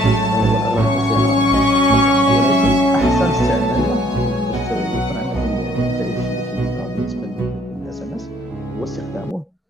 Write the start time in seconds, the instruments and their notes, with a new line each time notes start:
Already playing: grand piano A1 F#3 F#4 C#5, french horn section A3, flute section A5, violin section A5
0.03 double bass section A1, cello section A2, grand piano G#3, viola section C#4 F#4, violin section C#5
0.25 grand piano F#3
0.40 double bass section A1, cello section A2, viola section C#4 F#4, violin section B4, grand piano C#5
0.60 grand piano F#3
0.76 double bass section A1, grand piano A1, cello section A2, french horn section C#4, viola section C#4 F#4, violin section C#5 C#6, flute section C#6
0.97 grand piano F#4
1.15 double bass section A1, cello section A2, viola section C#4 F#4, grand piano C#5
1.35 grand piano F#3
1.52 double bass section A1, cello section A2, viola section C#4 F#4, grand piano C#5, violin section D#5
1.74 grand piano F#4
1.89 double bass section A1, cello section A2, viola section C#4 F#4, violin section C#5
1.94 grand piano C#5
2.12 grand piano F#3
2.27 double bass section A1, cello section A2, grand piano G#3, viola section C#4 F#4, violin section E5
2.49 grand piano F#3
2.64 double bass section A1, cello section A2, viola section C#4 F#4, grand piano C#5
2.84 grand piano F#3
3.00 double bass section B1, grand piano B1, cello section B2, french horn section A3, viola section B3 F#4, violin section D#5 A5, flute section A5
3.23 grand piano F#4
3.37 double bass section B1, cello section B2, viola section B3 F#4, grand piano B4, violin section C#5
3.58 grand piano F#3
3.75 double bass section B1, cello section B2, french horn section G#3, viola section B3 F#4, grand piano B4, violin section G#5, flute section G#5
3.97 grand piano F#4
4.14 double bass section B1, cello section B2, viola section B3 F#4, grand piano B4
4.35 grand piano F#3
4.53 double bass section B1, cello section B2, french horn section F#3, grand piano G#3, viola section B3 F#4, violin section D#5 F#5, flute section F#5
4.75 grand piano F#3
4.93 double bass section B1, cello section B2, viola section B3 F#4, violin section B4, grand piano B4
5.17 grand piano F#3
5.34 double bass section B1, grand piano B1, cello section B2, french horn section D#3, viola section B3 F#4, violin section D#5, flute section D#5
5.56 grand piano F#4
5.76 double bass section B1, cello section B2, viola section B3 F#4, grand piano B4
5.98 grand piano F#3
6.16 double bass section B1, cello section B2, viola section B3 F#4, grand piano B4
6.37 grand piano F#4
6.57 double bass section B1, cello section B2, viola section B3 F#4, grand piano B4
6.77 grand piano F#3
6.96 double bass section B1, cello section B2, grand piano G#3, viola section B3 F#4
7.17 grand piano F#3
7.36 double bass section B1, cello section B2, viola section B3 F#4, grand piano B4
7.56 grand piano F#3
7.75 grand piano C#2, viola section G#3, violin section E4 C#5
7.79 cello section C#2
8.15 viola section A3, grand piano E4
8.51 grand piano G#2, viola section G#3, violin section G#4
8.89 viola section F#3, grand piano E4